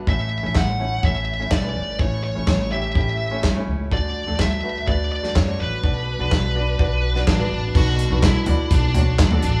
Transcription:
0.07 A1 A2 A3 C#4 E4 C#5 E5, kick
0.43 A1 A3 C#4 E4 C#5
0.55 A1 F#5, kick, snare, clap
0.80 A3 C#4 E4 C#5
1.03 A1 A3 C#4 E4 C#5 E5, kick
1.39 A3 C#4 E4 C#5
1.51 B1 D5, kick, snare, clap
1.63 A3 C#4 E4 B4
1.75 G1
1.99 A1 A2 A3 C#4 E4 C#5, kick
2.24 C#5
2.35 A1 A3 C#4 E4 C#5
2.47 A1 C#5, kick, snare, clap
2.71 A3 C#4 E4 G4 E5
2.95 A1 A3 C#4 E4 G4, kick
3.31 A3 C#4 E4 C#5
3.43 G1, kick, snare, clap
3.55 A3 C#4 E4 C#5
3.67 C#2
3.91 D2 D3 A3 D4 F#4 D5, kick
4.27 D2 A3 D4 F#4 A4
4.39 D2 E5, kick, snare, clap
4.63 A3 D4 F#4 B4
4.87 D2 A3 D4 F#4 B4 D5, kick
5.12 D5
5.23 A3 D4 F#4 D5, snare
5.36 F#2 C#5, kick, snare, clap
5.47 A3 D4 F#4 D5
5.59 A1 B4
5.83 B1 B2 B3 D4 F#4 D5, kick
6.19 B1 B3 D4 F#4 D5
6.31 B1, kick, snare, clap
6.55 B3 D4 F#4 D5
6.79 B1 B3 D4 F#4 D5, kick
7.15 B3 D4 F#4 D5, snare
7.27 A1 D4, kick, snare, clap
7.39 B3 D4 F#4 B4
7.51 A1
7.75 B1 B2 D4 F#4 B4, kick, crash
7.99 closed hi-hat
8.10 B1 D4 F#4 B4
8.23 E4, kick, snare, clap, closed hi-hat
8.46 D2 D4 F#4 D5, closed hi-hat, floor tom
8.71 B1 D4, kick, closed hi-hat
8.94 D4 F#4 C#5, closed hi-hat, floor tom
9.19 D2, kick, snare, clap, closed hi-hat
9.31 D4 F#4 A4, floor tom
9.42 A1 D4, closed hi-hat

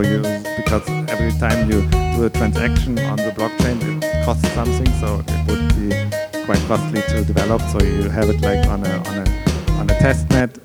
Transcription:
0.04 C#3 C#4, closed hi-hat
0.24 D#4, closed hi-hat
0.45 D#4, closed hi-hat
0.67 D#2, cross-stick, closed hi-hat
0.87 D#3 F#4, closed hi-hat
1.08 D#4, closed hi-hat
1.19 D#2
1.30 closed hi-hat
1.50 D#4, cross-stick, closed hi-hat
1.61 C#2
1.71 D#2 F#4, closed hi-hat
1.92 F#4, kick, closed hi-hat
2.14 closed hi-hat
2.34 D#2 F#4, closed hi-hat
2.55 A#3, closed hi-hat
2.66 D#2
2.76 kick, closed hi-hat
2.97 C#3 C#4, closed hi-hat
3.18 D#4, closed hi-hat
3.39 D#4, closed hi-hat
3.60 D#2, snare, closed hi-hat
3.81 D#3 F#4, closed hi-hat
4.02 D#4, closed hi-hat
4.13 D#2
4.23 closed hi-hat
4.44 D#4, snare, closed hi-hat
4.55 C#2
4.65 D#2 F#4, closed hi-hat
4.86 D#2 F4, kick, closed hi-hat
5.07 closed hi-hat
5.28 D#2 F4, closed hi-hat
5.48 A#3, closed hi-hat
5.60 D#2
5.70 kick, closed hi-hat
5.91 G#2 C#4, closed hi-hat
6.12 D#4, closed hi-hat
6.33 D#4, closed hi-hat
6.54 D#2, snare, closed hi-hat
6.75 D#3 F4, closed hi-hat
6.96 C#4, closed hi-hat
7.07 D#2
7.17 closed hi-hat
7.37 C#4, snare, closed hi-hat
7.49 G#1
7.59 D#2 F4, closed hi-hat
7.80 D#2 G#4, kick, closed hi-hat
8.01 closed hi-hat
8.22 D#2 G#4, closed hi-hat
8.43 B3, closed hi-hat
8.53 D#2
8.63 kick, closed hi-hat
8.84 F3 C#4, closed hi-hat
9.05 D#4, closed hi-hat
9.26 D#4, kick, closed hi-hat
9.47 D#2, snare, closed hi-hat
9.67 D#3 F4, kick, closed hi-hat
9.89 D#4, kick, closed hi-hat
10.00 D#2
10.10 closed hi-hat
10.31 C#2 D#4, snare, closed hi-hat

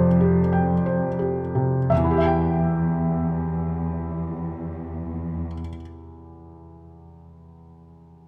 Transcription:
Already playing: F2 C3 G4 C5 D5
0.21 G4
0.53 G5
0.86 C5
1.19 G4
1.55 C3
1.90 E2 E5
1.97 E3
2.04 E4
2.11 G4
2.18 E5
2.25 G5

